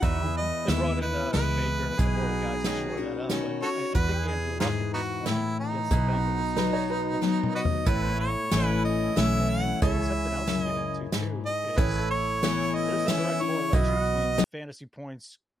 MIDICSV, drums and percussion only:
0, 0, Header, 1, 2, 480
1, 0, Start_track
1, 0, Key_signature, 4, "major"
1, 0, Tempo, 652174
1, 18, Time_signature, 3, 2, 24, 8
1, 10629, End_track
2, 0, Start_track
2, 0, Title_t, "Drums"
2, 19, Note_on_c, 9, 42, 55
2, 20, Note_on_c, 9, 36, 109
2, 93, Note_off_c, 9, 42, 0
2, 94, Note_off_c, 9, 36, 0
2, 501, Note_on_c, 9, 38, 76
2, 501, Note_on_c, 9, 42, 55
2, 575, Note_off_c, 9, 38, 0
2, 575, Note_off_c, 9, 42, 0
2, 984, Note_on_c, 9, 38, 78
2, 984, Note_on_c, 9, 42, 53
2, 1057, Note_off_c, 9, 38, 0
2, 1057, Note_off_c, 9, 42, 0
2, 1463, Note_on_c, 9, 42, 60
2, 1465, Note_on_c, 9, 36, 107
2, 1536, Note_off_c, 9, 42, 0
2, 1539, Note_off_c, 9, 36, 0
2, 1945, Note_on_c, 9, 38, 77
2, 1945, Note_on_c, 9, 42, 61
2, 2018, Note_off_c, 9, 38, 0
2, 2018, Note_off_c, 9, 42, 0
2, 2425, Note_on_c, 9, 38, 77
2, 2425, Note_on_c, 9, 42, 60
2, 2499, Note_off_c, 9, 38, 0
2, 2499, Note_off_c, 9, 42, 0
2, 2905, Note_on_c, 9, 42, 70
2, 2908, Note_on_c, 9, 36, 97
2, 2979, Note_off_c, 9, 42, 0
2, 2982, Note_off_c, 9, 36, 0
2, 3389, Note_on_c, 9, 38, 77
2, 3389, Note_on_c, 9, 42, 54
2, 3462, Note_off_c, 9, 38, 0
2, 3462, Note_off_c, 9, 42, 0
2, 3871, Note_on_c, 9, 38, 80
2, 3871, Note_on_c, 9, 42, 59
2, 3944, Note_off_c, 9, 38, 0
2, 3944, Note_off_c, 9, 42, 0
2, 4351, Note_on_c, 9, 36, 112
2, 4352, Note_on_c, 9, 42, 58
2, 4424, Note_off_c, 9, 36, 0
2, 4425, Note_off_c, 9, 42, 0
2, 4832, Note_on_c, 9, 38, 68
2, 4832, Note_on_c, 9, 42, 52
2, 4906, Note_off_c, 9, 38, 0
2, 4906, Note_off_c, 9, 42, 0
2, 5312, Note_on_c, 9, 38, 56
2, 5386, Note_off_c, 9, 38, 0
2, 5471, Note_on_c, 9, 47, 59
2, 5545, Note_off_c, 9, 47, 0
2, 5630, Note_on_c, 9, 43, 92
2, 5703, Note_off_c, 9, 43, 0
2, 5787, Note_on_c, 9, 42, 69
2, 5790, Note_on_c, 9, 36, 105
2, 5861, Note_off_c, 9, 42, 0
2, 5863, Note_off_c, 9, 36, 0
2, 6267, Note_on_c, 9, 38, 81
2, 6267, Note_on_c, 9, 42, 65
2, 6340, Note_off_c, 9, 38, 0
2, 6340, Note_off_c, 9, 42, 0
2, 6749, Note_on_c, 9, 38, 82
2, 6749, Note_on_c, 9, 42, 62
2, 6822, Note_off_c, 9, 38, 0
2, 6822, Note_off_c, 9, 42, 0
2, 7229, Note_on_c, 9, 36, 124
2, 7229, Note_on_c, 9, 42, 66
2, 7303, Note_off_c, 9, 36, 0
2, 7303, Note_off_c, 9, 42, 0
2, 7709, Note_on_c, 9, 38, 76
2, 7709, Note_on_c, 9, 42, 57
2, 7782, Note_off_c, 9, 38, 0
2, 7782, Note_off_c, 9, 42, 0
2, 8187, Note_on_c, 9, 38, 92
2, 8187, Note_on_c, 9, 42, 57
2, 8260, Note_off_c, 9, 38, 0
2, 8260, Note_off_c, 9, 42, 0
2, 8668, Note_on_c, 9, 36, 119
2, 8668, Note_on_c, 9, 42, 62
2, 8741, Note_off_c, 9, 36, 0
2, 8742, Note_off_c, 9, 42, 0
2, 9147, Note_on_c, 9, 38, 81
2, 9147, Note_on_c, 9, 42, 59
2, 9220, Note_off_c, 9, 38, 0
2, 9220, Note_off_c, 9, 42, 0
2, 9626, Note_on_c, 9, 38, 84
2, 9626, Note_on_c, 9, 42, 63
2, 9699, Note_off_c, 9, 38, 0
2, 9699, Note_off_c, 9, 42, 0
2, 10107, Note_on_c, 9, 36, 121
2, 10108, Note_on_c, 9, 42, 67
2, 10180, Note_off_c, 9, 36, 0
2, 10182, Note_off_c, 9, 42, 0
2, 10585, Note_on_c, 9, 38, 78
2, 10585, Note_on_c, 9, 42, 62
2, 10629, Note_off_c, 9, 38, 0
2, 10629, Note_off_c, 9, 42, 0
2, 10629, End_track
0, 0, End_of_file